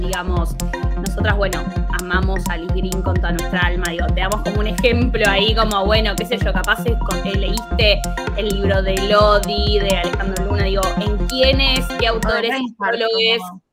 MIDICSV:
0, 0, Header, 1, 6, 480
1, 0, Start_track
1, 0, Tempo, 465116
1, 1339, Time_signature, 4, 2, 24, 8
1, 12702, End_track
2, 0, Start_track
2, 0, Title_t, "Ambient pad"
2, 0, Program_c, 0, 92
2, 0, Note_on_c, 0, 77, 76
2, 12702, Note_off_c, 0, 77, 0
2, 12702, End_track
3, 0, Start_track
3, 0, Title_t, "Synth stab"
3, 0, Program_c, 1, 62
3, 756, Note_on_c, 1, 60, 68
3, 756, Note_on_c, 1, 65, 63
3, 756, Note_on_c, 1, 72, 80
3, 847, Note_off_c, 1, 60, 0
3, 847, Note_off_c, 1, 65, 0
3, 847, Note_off_c, 1, 72, 0
3, 1577, Note_on_c, 1, 60, 88
3, 1577, Note_on_c, 1, 65, 81
3, 1577, Note_on_c, 1, 72, 99
3, 1656, Note_off_c, 1, 60, 0
3, 1656, Note_off_c, 1, 65, 0
3, 1656, Note_off_c, 1, 72, 0
3, 3496, Note_on_c, 1, 60, 90
3, 3496, Note_on_c, 1, 65, 79
3, 3497, Note_on_c, 1, 72, 96
3, 3576, Note_off_c, 1, 60, 0
3, 3576, Note_off_c, 1, 65, 0
3, 3576, Note_off_c, 1, 72, 0
3, 4597, Note_on_c, 1, 60, 75
3, 4597, Note_on_c, 1, 65, 66
3, 4597, Note_on_c, 1, 72, 76
3, 4687, Note_off_c, 1, 60, 0
3, 4687, Note_off_c, 1, 65, 0
3, 4687, Note_off_c, 1, 72, 0
3, 5417, Note_on_c, 1, 60, 85
3, 5417, Note_on_c, 1, 65, 80
3, 5417, Note_on_c, 1, 72, 96
3, 5496, Note_off_c, 1, 60, 0
3, 5496, Note_off_c, 1, 65, 0
3, 5496, Note_off_c, 1, 72, 0
3, 7337, Note_on_c, 1, 65, 84
3, 7338, Note_on_c, 1, 60, 84
3, 7338, Note_on_c, 1, 72, 100
3, 7416, Note_off_c, 1, 60, 0
3, 7416, Note_off_c, 1, 65, 0
3, 7417, Note_off_c, 1, 72, 0
3, 8436, Note_on_c, 1, 72, 77
3, 8437, Note_on_c, 1, 60, 69
3, 8437, Note_on_c, 1, 65, 63
3, 8527, Note_off_c, 1, 60, 0
3, 8527, Note_off_c, 1, 65, 0
3, 8527, Note_off_c, 1, 72, 0
3, 9257, Note_on_c, 1, 60, 88
3, 9257, Note_on_c, 1, 65, 79
3, 9257, Note_on_c, 1, 72, 98
3, 9336, Note_off_c, 1, 60, 0
3, 9336, Note_off_c, 1, 65, 0
3, 9336, Note_off_c, 1, 72, 0
3, 10358, Note_on_c, 1, 60, 73
3, 10358, Note_on_c, 1, 65, 66
3, 10358, Note_on_c, 1, 72, 79
3, 10448, Note_off_c, 1, 60, 0
3, 10448, Note_off_c, 1, 65, 0
3, 10448, Note_off_c, 1, 72, 0
3, 11178, Note_on_c, 1, 60, 90
3, 11178, Note_on_c, 1, 65, 83
3, 11178, Note_on_c, 1, 72, 100
3, 11257, Note_off_c, 1, 60, 0
3, 11257, Note_off_c, 1, 65, 0
3, 11257, Note_off_c, 1, 72, 0
3, 12278, Note_on_c, 1, 60, 75
3, 12278, Note_on_c, 1, 65, 66
3, 12278, Note_on_c, 1, 72, 75
3, 12368, Note_off_c, 1, 60, 0
3, 12368, Note_off_c, 1, 65, 0
3, 12368, Note_off_c, 1, 72, 0
3, 12702, End_track
4, 0, Start_track
4, 0, Title_t, "Synth pluck"
4, 0, Program_c, 2, 84
4, 37, Note_on_c, 2, 53, 75
4, 67, Note_off_c, 2, 53, 0
4, 378, Note_on_c, 2, 53, 87
4, 419, Note_off_c, 2, 53, 0
4, 617, Note_on_c, 2, 53, 72
4, 658, Note_off_c, 2, 53, 0
4, 998, Note_on_c, 2, 53, 75
4, 1027, Note_off_c, 2, 53, 0
4, 1237, Note_on_c, 2, 53, 77
4, 1267, Note_off_c, 2, 53, 0
4, 1576, Note_on_c, 2, 53, 78
4, 1618, Note_off_c, 2, 53, 0
4, 1816, Note_on_c, 2, 53, 83
4, 1858, Note_off_c, 2, 53, 0
4, 2196, Note_on_c, 2, 53, 73
4, 2226, Note_off_c, 2, 53, 0
4, 2436, Note_on_c, 2, 53, 77
4, 2466, Note_off_c, 2, 53, 0
4, 2776, Note_on_c, 2, 53, 84
4, 2818, Note_off_c, 2, 53, 0
4, 3016, Note_on_c, 2, 53, 79
4, 3058, Note_off_c, 2, 53, 0
4, 3397, Note_on_c, 2, 53, 74
4, 3427, Note_off_c, 2, 53, 0
4, 3637, Note_on_c, 2, 53, 79
4, 3667, Note_off_c, 2, 53, 0
4, 3976, Note_on_c, 2, 53, 75
4, 4018, Note_off_c, 2, 53, 0
4, 4217, Note_on_c, 2, 53, 85
4, 4258, Note_off_c, 2, 53, 0
4, 4597, Note_on_c, 2, 53, 77
4, 4627, Note_off_c, 2, 53, 0
4, 4838, Note_on_c, 2, 53, 73
4, 4867, Note_off_c, 2, 53, 0
4, 5178, Note_on_c, 2, 53, 78
4, 5219, Note_off_c, 2, 53, 0
4, 5418, Note_on_c, 2, 53, 73
4, 5459, Note_off_c, 2, 53, 0
4, 5798, Note_on_c, 2, 53, 75
4, 5827, Note_off_c, 2, 53, 0
4, 6038, Note_on_c, 2, 53, 73
4, 6067, Note_off_c, 2, 53, 0
4, 6377, Note_on_c, 2, 53, 75
4, 6419, Note_off_c, 2, 53, 0
4, 6518, Note_on_c, 2, 55, 77
4, 6547, Note_off_c, 2, 55, 0
4, 6617, Note_on_c, 2, 51, 89
4, 6679, Note_off_c, 2, 51, 0
4, 6998, Note_on_c, 2, 53, 77
4, 7027, Note_off_c, 2, 53, 0
4, 7097, Note_on_c, 2, 53, 80
4, 7139, Note_off_c, 2, 53, 0
4, 7338, Note_on_c, 2, 53, 73
4, 7379, Note_off_c, 2, 53, 0
4, 7718, Note_on_c, 2, 53, 76
4, 7747, Note_off_c, 2, 53, 0
4, 7958, Note_on_c, 2, 53, 75
4, 7987, Note_off_c, 2, 53, 0
4, 8298, Note_on_c, 2, 53, 78
4, 8339, Note_off_c, 2, 53, 0
4, 8537, Note_on_c, 2, 53, 86
4, 8578, Note_off_c, 2, 53, 0
4, 8919, Note_on_c, 2, 53, 77
4, 8948, Note_off_c, 2, 53, 0
4, 9159, Note_on_c, 2, 53, 71
4, 9188, Note_off_c, 2, 53, 0
4, 9499, Note_on_c, 2, 53, 82
4, 9539, Note_off_c, 2, 53, 0
4, 9740, Note_on_c, 2, 53, 70
4, 9780, Note_off_c, 2, 53, 0
4, 10119, Note_on_c, 2, 53, 76
4, 10147, Note_off_c, 2, 53, 0
4, 10359, Note_on_c, 2, 53, 75
4, 10388, Note_off_c, 2, 53, 0
4, 10698, Note_on_c, 2, 53, 79
4, 10739, Note_off_c, 2, 53, 0
4, 10939, Note_on_c, 2, 53, 77
4, 10979, Note_off_c, 2, 53, 0
4, 11318, Note_on_c, 2, 53, 78
4, 11347, Note_off_c, 2, 53, 0
4, 11558, Note_on_c, 2, 53, 75
4, 11587, Note_off_c, 2, 53, 0
4, 11898, Note_on_c, 2, 53, 87
4, 11939, Note_off_c, 2, 53, 0
4, 12138, Note_on_c, 2, 53, 77
4, 12179, Note_off_c, 2, 53, 0
4, 12518, Note_on_c, 2, 53, 74
4, 12547, Note_off_c, 2, 53, 0
4, 12702, End_track
5, 0, Start_track
5, 0, Title_t, "FM bass"
5, 0, Program_c, 3, 39
5, 41, Note_on_c, 3, 29, 97
5, 116, Note_off_c, 3, 29, 0
5, 281, Note_on_c, 3, 36, 85
5, 356, Note_off_c, 3, 36, 0
5, 521, Note_on_c, 3, 29, 86
5, 596, Note_off_c, 3, 29, 0
5, 621, Note_on_c, 3, 29, 92
5, 727, Note_off_c, 3, 29, 0
5, 1100, Note_on_c, 3, 31, 90
5, 1207, Note_off_c, 3, 31, 0
5, 1239, Note_on_c, 3, 41, 99
5, 1315, Note_off_c, 3, 41, 0
5, 1480, Note_on_c, 3, 29, 100
5, 1556, Note_off_c, 3, 29, 0
5, 1580, Note_on_c, 3, 29, 80
5, 1687, Note_off_c, 3, 29, 0
5, 1959, Note_on_c, 3, 29, 97
5, 2035, Note_off_c, 3, 29, 0
5, 2199, Note_on_c, 3, 36, 83
5, 2276, Note_off_c, 3, 36, 0
5, 2439, Note_on_c, 3, 29, 90
5, 2516, Note_off_c, 3, 29, 0
5, 2537, Note_on_c, 3, 29, 88
5, 2646, Note_off_c, 3, 29, 0
5, 3018, Note_on_c, 3, 31, 89
5, 3126, Note_off_c, 3, 31, 0
5, 3158, Note_on_c, 3, 41, 102
5, 3235, Note_off_c, 3, 41, 0
5, 3398, Note_on_c, 3, 29, 96
5, 3475, Note_off_c, 3, 29, 0
5, 3499, Note_on_c, 3, 29, 77
5, 3607, Note_off_c, 3, 29, 0
5, 3879, Note_on_c, 3, 29, 97
5, 3955, Note_off_c, 3, 29, 0
5, 4119, Note_on_c, 3, 36, 83
5, 4195, Note_off_c, 3, 36, 0
5, 4359, Note_on_c, 3, 29, 88
5, 4435, Note_off_c, 3, 29, 0
5, 4459, Note_on_c, 3, 29, 91
5, 4566, Note_off_c, 3, 29, 0
5, 4940, Note_on_c, 3, 31, 87
5, 5047, Note_off_c, 3, 31, 0
5, 5079, Note_on_c, 3, 41, 100
5, 5155, Note_off_c, 3, 41, 0
5, 5320, Note_on_c, 3, 29, 95
5, 5396, Note_off_c, 3, 29, 0
5, 5420, Note_on_c, 3, 29, 83
5, 5527, Note_off_c, 3, 29, 0
5, 5800, Note_on_c, 3, 29, 97
5, 5876, Note_off_c, 3, 29, 0
5, 6039, Note_on_c, 3, 36, 82
5, 6115, Note_off_c, 3, 36, 0
5, 6759, Note_on_c, 3, 29, 85
5, 6934, Note_off_c, 3, 29, 0
5, 7238, Note_on_c, 3, 29, 100
5, 7315, Note_off_c, 3, 29, 0
5, 7338, Note_on_c, 3, 29, 81
5, 7446, Note_off_c, 3, 29, 0
5, 7718, Note_on_c, 3, 29, 96
5, 7795, Note_off_c, 3, 29, 0
5, 7957, Note_on_c, 3, 36, 84
5, 8035, Note_off_c, 3, 36, 0
5, 8199, Note_on_c, 3, 29, 91
5, 8275, Note_off_c, 3, 29, 0
5, 8298, Note_on_c, 3, 29, 90
5, 8406, Note_off_c, 3, 29, 0
5, 8778, Note_on_c, 3, 31, 92
5, 8886, Note_off_c, 3, 31, 0
5, 8917, Note_on_c, 3, 41, 95
5, 8995, Note_off_c, 3, 41, 0
5, 9158, Note_on_c, 3, 29, 104
5, 9235, Note_off_c, 3, 29, 0
5, 9257, Note_on_c, 3, 29, 76
5, 9366, Note_off_c, 3, 29, 0
5, 9640, Note_on_c, 3, 29, 93
5, 9716, Note_off_c, 3, 29, 0
5, 9879, Note_on_c, 3, 36, 84
5, 9956, Note_off_c, 3, 36, 0
5, 10119, Note_on_c, 3, 29, 89
5, 10196, Note_off_c, 3, 29, 0
5, 10219, Note_on_c, 3, 29, 91
5, 10327, Note_off_c, 3, 29, 0
5, 10698, Note_on_c, 3, 31, 88
5, 10806, Note_off_c, 3, 31, 0
5, 10838, Note_on_c, 3, 41, 100
5, 10915, Note_off_c, 3, 41, 0
5, 11078, Note_on_c, 3, 29, 97
5, 11155, Note_off_c, 3, 29, 0
5, 11178, Note_on_c, 3, 29, 77
5, 11286, Note_off_c, 3, 29, 0
5, 11557, Note_on_c, 3, 29, 97
5, 11635, Note_off_c, 3, 29, 0
5, 11797, Note_on_c, 3, 36, 86
5, 11874, Note_off_c, 3, 36, 0
5, 12038, Note_on_c, 3, 29, 90
5, 12115, Note_off_c, 3, 29, 0
5, 12138, Note_on_c, 3, 29, 90
5, 12246, Note_off_c, 3, 29, 0
5, 12617, Note_on_c, 3, 31, 90
5, 12702, Note_off_c, 3, 31, 0
5, 12702, End_track
6, 0, Start_track
6, 0, Title_t, "Drums"
6, 136, Note_on_c, 9, 42, 89
6, 139, Note_on_c, 9, 77, 43
6, 239, Note_off_c, 9, 42, 0
6, 242, Note_off_c, 9, 77, 0
6, 378, Note_on_c, 9, 36, 112
6, 481, Note_off_c, 9, 36, 0
6, 617, Note_on_c, 9, 42, 87
6, 720, Note_off_c, 9, 42, 0
6, 759, Note_on_c, 9, 75, 70
6, 759, Note_on_c, 9, 77, 44
6, 857, Note_on_c, 9, 36, 104
6, 862, Note_off_c, 9, 75, 0
6, 862, Note_off_c, 9, 77, 0
6, 960, Note_off_c, 9, 36, 0
6, 1097, Note_on_c, 9, 42, 88
6, 1097, Note_on_c, 9, 64, 89
6, 1200, Note_off_c, 9, 42, 0
6, 1201, Note_off_c, 9, 64, 0
6, 1237, Note_on_c, 9, 64, 77
6, 1338, Note_on_c, 9, 36, 121
6, 1339, Note_on_c, 9, 77, 45
6, 1340, Note_off_c, 9, 64, 0
6, 1441, Note_off_c, 9, 36, 0
6, 1442, Note_off_c, 9, 77, 0
6, 1577, Note_on_c, 9, 42, 96
6, 1578, Note_on_c, 9, 75, 62
6, 1680, Note_off_c, 9, 42, 0
6, 1681, Note_off_c, 9, 75, 0
6, 1718, Note_on_c, 9, 64, 79
6, 1818, Note_on_c, 9, 36, 103
6, 1821, Note_off_c, 9, 64, 0
6, 1921, Note_off_c, 9, 36, 0
6, 1959, Note_on_c, 9, 77, 45
6, 2056, Note_on_c, 9, 42, 92
6, 2062, Note_off_c, 9, 77, 0
6, 2159, Note_off_c, 9, 42, 0
6, 2297, Note_on_c, 9, 36, 124
6, 2401, Note_off_c, 9, 36, 0
6, 2438, Note_on_c, 9, 75, 67
6, 2537, Note_on_c, 9, 42, 91
6, 2538, Note_on_c, 9, 64, 86
6, 2538, Note_on_c, 9, 77, 48
6, 2541, Note_off_c, 9, 75, 0
6, 2640, Note_off_c, 9, 42, 0
6, 2642, Note_off_c, 9, 64, 0
6, 2642, Note_off_c, 9, 77, 0
6, 2777, Note_on_c, 9, 36, 106
6, 2881, Note_off_c, 9, 36, 0
6, 2918, Note_on_c, 9, 64, 93
6, 3017, Note_on_c, 9, 42, 91
6, 3021, Note_off_c, 9, 64, 0
6, 3120, Note_off_c, 9, 42, 0
6, 3158, Note_on_c, 9, 77, 46
6, 3257, Note_on_c, 9, 36, 119
6, 3257, Note_on_c, 9, 75, 62
6, 3261, Note_off_c, 9, 77, 0
6, 3360, Note_off_c, 9, 36, 0
6, 3360, Note_off_c, 9, 75, 0
6, 3497, Note_on_c, 9, 42, 93
6, 3600, Note_off_c, 9, 42, 0
6, 3637, Note_on_c, 9, 64, 80
6, 3737, Note_on_c, 9, 36, 108
6, 3738, Note_on_c, 9, 77, 48
6, 3740, Note_off_c, 9, 64, 0
6, 3840, Note_off_c, 9, 36, 0
6, 3841, Note_off_c, 9, 77, 0
6, 3977, Note_on_c, 9, 42, 92
6, 4080, Note_off_c, 9, 42, 0
6, 4117, Note_on_c, 9, 75, 65
6, 4217, Note_on_c, 9, 36, 123
6, 4221, Note_off_c, 9, 75, 0
6, 4320, Note_off_c, 9, 36, 0
6, 4358, Note_on_c, 9, 77, 47
6, 4457, Note_on_c, 9, 42, 96
6, 4461, Note_off_c, 9, 77, 0
6, 4560, Note_off_c, 9, 42, 0
6, 4697, Note_on_c, 9, 36, 107
6, 4800, Note_off_c, 9, 36, 0
6, 4935, Note_on_c, 9, 42, 91
6, 4938, Note_on_c, 9, 64, 92
6, 4938, Note_on_c, 9, 75, 59
6, 4938, Note_on_c, 9, 77, 46
6, 5038, Note_off_c, 9, 42, 0
6, 5041, Note_off_c, 9, 64, 0
6, 5041, Note_off_c, 9, 75, 0
6, 5041, Note_off_c, 9, 77, 0
6, 5077, Note_on_c, 9, 64, 79
6, 5177, Note_on_c, 9, 36, 117
6, 5180, Note_off_c, 9, 64, 0
6, 5280, Note_off_c, 9, 36, 0
6, 5416, Note_on_c, 9, 42, 96
6, 5519, Note_off_c, 9, 42, 0
6, 5558, Note_on_c, 9, 64, 81
6, 5558, Note_on_c, 9, 77, 47
6, 5657, Note_on_c, 9, 36, 106
6, 5661, Note_off_c, 9, 64, 0
6, 5661, Note_off_c, 9, 77, 0
6, 5761, Note_off_c, 9, 36, 0
6, 5797, Note_on_c, 9, 75, 62
6, 5895, Note_on_c, 9, 42, 91
6, 5901, Note_off_c, 9, 75, 0
6, 5999, Note_off_c, 9, 42, 0
6, 6137, Note_on_c, 9, 77, 45
6, 6138, Note_on_c, 9, 36, 119
6, 6240, Note_off_c, 9, 77, 0
6, 6241, Note_off_c, 9, 36, 0
6, 6376, Note_on_c, 9, 42, 91
6, 6377, Note_on_c, 9, 64, 82
6, 6479, Note_off_c, 9, 42, 0
6, 6480, Note_off_c, 9, 64, 0
6, 6616, Note_on_c, 9, 75, 63
6, 6617, Note_on_c, 9, 36, 104
6, 6720, Note_off_c, 9, 36, 0
6, 6720, Note_off_c, 9, 75, 0
6, 6757, Note_on_c, 9, 64, 91
6, 6757, Note_on_c, 9, 77, 45
6, 6855, Note_on_c, 9, 42, 87
6, 6860, Note_off_c, 9, 64, 0
6, 6860, Note_off_c, 9, 77, 0
6, 6959, Note_off_c, 9, 42, 0
6, 7097, Note_on_c, 9, 36, 117
6, 7201, Note_off_c, 9, 36, 0
6, 7237, Note_on_c, 9, 77, 43
6, 7336, Note_on_c, 9, 42, 91
6, 7340, Note_off_c, 9, 77, 0
6, 7439, Note_off_c, 9, 42, 0
6, 7477, Note_on_c, 9, 64, 73
6, 7576, Note_on_c, 9, 75, 65
6, 7577, Note_on_c, 9, 36, 100
6, 7580, Note_off_c, 9, 64, 0
6, 7679, Note_off_c, 9, 75, 0
6, 7681, Note_off_c, 9, 36, 0
6, 7817, Note_on_c, 9, 42, 88
6, 7817, Note_on_c, 9, 77, 44
6, 7920, Note_off_c, 9, 42, 0
6, 7920, Note_off_c, 9, 77, 0
6, 8058, Note_on_c, 9, 36, 118
6, 8161, Note_off_c, 9, 36, 0
6, 8297, Note_on_c, 9, 42, 87
6, 8400, Note_off_c, 9, 42, 0
6, 8436, Note_on_c, 9, 75, 59
6, 8436, Note_on_c, 9, 77, 42
6, 8536, Note_on_c, 9, 37, 100
6, 8538, Note_on_c, 9, 36, 103
6, 8539, Note_off_c, 9, 75, 0
6, 8539, Note_off_c, 9, 77, 0
6, 8639, Note_off_c, 9, 37, 0
6, 8641, Note_off_c, 9, 36, 0
6, 8776, Note_on_c, 9, 42, 86
6, 8777, Note_on_c, 9, 64, 83
6, 8879, Note_off_c, 9, 42, 0
6, 8880, Note_off_c, 9, 64, 0
6, 8917, Note_on_c, 9, 64, 72
6, 9017, Note_on_c, 9, 77, 43
6, 9018, Note_on_c, 9, 36, 110
6, 9020, Note_off_c, 9, 64, 0
6, 9120, Note_off_c, 9, 77, 0
6, 9121, Note_off_c, 9, 36, 0
6, 9257, Note_on_c, 9, 42, 89
6, 9257, Note_on_c, 9, 75, 64
6, 9360, Note_off_c, 9, 42, 0
6, 9361, Note_off_c, 9, 75, 0
6, 9398, Note_on_c, 9, 64, 71
6, 9498, Note_on_c, 9, 36, 99
6, 9501, Note_off_c, 9, 64, 0
6, 9601, Note_off_c, 9, 36, 0
6, 9639, Note_on_c, 9, 77, 44
6, 9736, Note_on_c, 9, 42, 86
6, 9742, Note_off_c, 9, 77, 0
6, 9839, Note_off_c, 9, 42, 0
6, 9978, Note_on_c, 9, 36, 117
6, 10081, Note_off_c, 9, 36, 0
6, 10118, Note_on_c, 9, 75, 63
6, 10217, Note_on_c, 9, 42, 86
6, 10219, Note_on_c, 9, 64, 77
6, 10219, Note_on_c, 9, 77, 42
6, 10221, Note_off_c, 9, 75, 0
6, 10320, Note_off_c, 9, 42, 0
6, 10322, Note_off_c, 9, 64, 0
6, 10322, Note_off_c, 9, 77, 0
6, 10457, Note_on_c, 9, 36, 104
6, 10457, Note_on_c, 9, 37, 97
6, 10560, Note_off_c, 9, 37, 0
6, 10561, Note_off_c, 9, 36, 0
6, 10599, Note_on_c, 9, 64, 86
6, 10697, Note_on_c, 9, 42, 86
6, 10702, Note_off_c, 9, 64, 0
6, 10800, Note_off_c, 9, 42, 0
6, 10839, Note_on_c, 9, 77, 42
6, 10938, Note_on_c, 9, 36, 110
6, 10938, Note_on_c, 9, 75, 67
6, 10942, Note_off_c, 9, 77, 0
6, 11041, Note_off_c, 9, 36, 0
6, 11042, Note_off_c, 9, 75, 0
6, 11177, Note_on_c, 9, 42, 92
6, 11280, Note_off_c, 9, 42, 0
6, 11319, Note_on_c, 9, 64, 75
6, 11418, Note_on_c, 9, 36, 99
6, 11419, Note_on_c, 9, 77, 43
6, 11422, Note_off_c, 9, 64, 0
6, 11521, Note_off_c, 9, 36, 0
6, 11522, Note_off_c, 9, 77, 0
6, 11657, Note_on_c, 9, 42, 83
6, 11761, Note_off_c, 9, 42, 0
6, 11800, Note_on_c, 9, 75, 68
6, 11898, Note_on_c, 9, 36, 110
6, 11903, Note_off_c, 9, 75, 0
6, 12001, Note_off_c, 9, 36, 0
6, 12040, Note_on_c, 9, 77, 41
6, 12137, Note_on_c, 9, 42, 83
6, 12143, Note_off_c, 9, 77, 0
6, 12241, Note_off_c, 9, 42, 0
6, 12378, Note_on_c, 9, 36, 96
6, 12378, Note_on_c, 9, 37, 105
6, 12481, Note_off_c, 9, 36, 0
6, 12481, Note_off_c, 9, 37, 0
6, 12618, Note_on_c, 9, 42, 81
6, 12618, Note_on_c, 9, 64, 88
6, 12618, Note_on_c, 9, 75, 68
6, 12618, Note_on_c, 9, 77, 41
6, 12702, Note_off_c, 9, 42, 0
6, 12702, Note_off_c, 9, 64, 0
6, 12702, Note_off_c, 9, 75, 0
6, 12702, Note_off_c, 9, 77, 0
6, 12702, End_track
0, 0, End_of_file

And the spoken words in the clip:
Digamos, nosotras, bueno, amamos a Liz Green con toda nuestra alma, digo, te damos como un ejemplo ahí, como, bueno, qué sé yo, capaz eh, leíste el libro de Lodi, de Alejandro Luna, digo, ¿en quiénes, qué autores, psicólogos